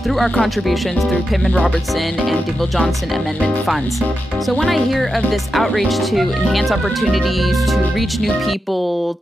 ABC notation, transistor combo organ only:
X:1
M:4/4
L:1/8
Q:1/4=197
K:Cm
V:1 name="Transistor combo organ"
z2 [=B,DG] z [B,DG] z [B,DG] z | z2 [CEG] z [CEG] z [CEG] z | z2 [CEG] z [CEG] z [CEG] z | z2 [CEG] z [CEG] z [CEG] z |
z2 [CEG] z [CEG] z [CEG] z | z2 [CEG] z3 [CEF] z | z2 [CEG] z3 [CEF] z |]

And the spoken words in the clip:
through our contributions through Pittman Robertson and Dingell Johnson amendment funds. So when I hear of this outreach to enhance opportunities, to reach new people,